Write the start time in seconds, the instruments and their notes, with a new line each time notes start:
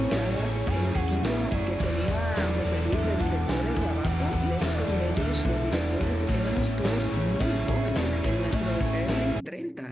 Already playing: clean electric guitar A3 G#4, overdriven electric guitar A3 C#4 E4 G#4, soft synth lead C#5, ambient pad G#5 C#6
0.10 fingered electric bass A1, clean electric guitar E3, overdriven electric guitar E4 G#4, snare, crash
0.37 fingered electric bass A1, clean electric guitar A3, overdriven electric guitar G#4 C#5
0.66 fingered electric bass F#2, clean electric guitar C#4, overdriven electric guitar C#4 G#4, soft synth lead G#5, kick, crash
0.95 fingered electric bass E2, overdriven electric guitar C#4 G#4, clean electric guitar G#4, soft synth lead F#5, kick
1.22 fingered electric bass A1, clean electric guitar A3, overdriven electric guitar C#4 E4, soft synth lead E5, snare, crash
1.51 fingered electric bass F#1, overdriven electric guitar E4 G#4, clean electric guitar G#4, soft synth lead D5, kick
1.78 fingered electric bass E1, overdriven electric guitar E3 G#3 B3 E4 D5, clean electric guitar F#3, ambient pad F#5 D6, kick, crash
2.07 fingered electric bass E1, clean electric guitar B3, overdriven electric guitar B3, kick
2.35 fingered electric bass E1, clean electric guitar F#3, overdriven electric guitar E4 A4, snare, crash
2.64 fingered electric bass E1, clean electric guitar B3, overdriven electric guitar A4 D5
2.92 fingered electric bass E1, clean electric guitar D4, overdriven electric guitar D4 A4, soft synth lead E5, kick, crash
3.19 fingered electric bass E1, overdriven electric guitar B3 A4, soft synth lead F#5, kick
3.47 fingered electric bass B1, clean electric guitar B3, overdriven electric guitar D4 E4, soft synth lead G#5, snare, crash
3.75 fingered electric bass E1, overdriven electric guitar E4 A4, kick
4.03 fingered electric bass E1, overdriven electric guitar E3 G#3 B3 E4 D5, clean electric guitar F#3, soft synth lead F#5, kick, crash
4.31 fingered electric bass E1, overdriven electric guitar B3, clean electric guitar B3, kick
4.58 fingered electric bass E1, clean electric guitar F#3, overdriven electric guitar E4 A4, soft synth lead E5, crash
4.62 snare
4.74 soft synth lead D5
4.86 fingered electric bass E1, clean electric guitar B3, overdriven electric guitar A4 D5
5.15 fingered electric bass D2, clean electric guitar D4, overdriven electric guitar D4 A4, soft synth lead E5, kick, crash
5.44 fingered electric bass B1, overdriven electric guitar B3 A4, soft synth lead E5, kick
5.71 fingered electric bass E1, clean electric guitar B3, overdriven electric guitar D4 E4, soft synth lead D5, snare, crash
5.99 fingered electric bass E1, overdriven electric guitar E4 A4, clean electric guitar A4, soft synth lead C#5, kick
6.27 fingered electric bass A1, clean electric guitar E3, overdriven electric guitar A3 C#4 E4 C#5, ambient pad G#5 C#6, kick, crash
6.55 fingered electric bass A1, clean electric guitar A3, overdriven electric guitar C#4, kick
6.83 fingered electric bass A1, clean electric guitar E3, overdriven electric guitar E4 G#4, snare, crash
7.12 fingered electric bass A1, clean electric guitar A3, overdriven electric guitar G#4 C#5
7.39 fingered electric bass A1, clean electric guitar C#4, overdriven electric guitar C#4 G#4, soft synth lead E5, kick, crash
7.68 fingered electric bass A1, overdriven electric guitar C#4 G#4, clean electric guitar G#4, soft synth lead E5, kick
7.95 fingered electric bass E1, clean electric guitar A3, overdriven electric guitar C#4 E4, soft synth lead D5, snare, crash
8.24 fingered electric bass A1, overdriven electric guitar E4 G#4, clean electric guitar G#4, soft synth lead C#5, kick
8.51 fingered electric bass A1, clean electric guitar E3, overdriven electric guitar A3 C#4 E4 C#5, soft synth lead E5, kick, crash
8.80 fingered electric bass A1, clean electric guitar A3, overdriven electric guitar C#4, kick
9.07 fingered electric bass A1, clean electric guitar E3, overdriven electric guitar E4 G#4, snare, crash
9.36 fingered electric bass A1, clean electric guitar A3, overdriven electric guitar G#4 C#5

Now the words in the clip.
mirabas el equipo que tenía José Luis de directores abajo, el excom de ellos, los directores, éramos todos muy jóvenes, en nuestros early 30